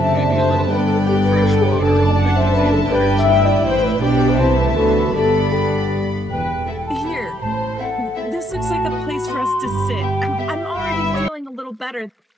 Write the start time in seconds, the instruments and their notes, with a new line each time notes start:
Already playing: double bass section F#1, cello section F#2, bassoon C3, viola section C4, clarinet D4, french horn section E5, violin section E5 A5, flute A5
0.16 french horn section D5
0.33 bassoon C3, viola section A3, clarinet D4, french horn section C5, flute A5
0.52 french horn section B4
0.70 double bass section G1, cello section G2, bassoon D3, viola section B3, clarinet D4, french horn section B4, violin section D5 G5, flute G5
0.88 french horn section A4
1.07 bassoon D3, clarinet D4, french horn section G4, flute G5
1.26 french horn section B4
1.44 french horn section A4
1.62 french horn section G4
1.81 double bass section F#1, cello section F#2, bassoon D3, viola section D4, clarinet D4, french horn section A4, violin section D5 A5, flute A5
2.09 french horn section D5
2.18 viola section D4, violin section F#5
2.37 french horn section C5, violin section E5
2.54 viola section D4, french horn section B4
2.72 french horn section A4
2.91 double bass section G1, cello section G2, bassoon G3, viola section D4, clarinet D4, french horn section B4, violin section D5 G5, flute G5
3.18 french horn section E5
3.27 viola section E4, violin section B4 G5
3.46 french horn section D5
3.65 double bass section A1, cello section A2, violin section B4 G5, french horn section C5
3.83 french horn section B4
4.01 double bass section B1, cello section B2, bassoon G3, viola section D4, clarinet D4, french horn section G4, violin section D5 G5, flute G5
4.30 french horn section C5
4.38 double bass section C2, cello section C3, bassoon E3, viola section C4, clarinet E4, violin section E5 A5, flute A5
4.57 viola section A3, french horn section B4
4.76 double bass section D2, cello section D3, bassoon E3, viola section B3, clarinet F#4, french horn section A4, flute B5
5.14 double bass section G1, cello section G2, bassoon D3, viola section B3, clarinet G4, french horn section A4, violin section D5 B5, flute B5
5.53 bassoon D3, french horn section G4, clarinet G4, flute B5
6.30 double bass section E1, cello section E2, viola section B4, flute G5
6.67 violin section B3 E4 E5, viola section A4
6.86 flute A5
7.04 violin section B3 E4 E5, viola section G4, flute B5
7.42 double bass section A1, cello section A2, viola section C5, flute A5
7.79 violin section C4 E4 E5, viola section A4, flute F#5
8.15 violin section C4 E4 E5, viola section A4, flute E5
8.53 double bass section A1, cello section A2, viola section F#4, flute A5
8.90 violin section B3 F#4 D#5
9.10 flute B5
9.28 violin section B3 F#4 D#5, flute C6
9.64 double bass section G1, cello section G2, viola section G4, flute B5
10.01 violin section B3 G4 E5, flute G5
10.38 violin section B3 G4 E5, flute E5
10.76 double bass section G1, cello section G2, violin section E4 G4 G5, viola section E5, flute B5
10.94 violin section B3 E4 E5
11.13 violin section E4 G4 G5, viola section C#5, flute E6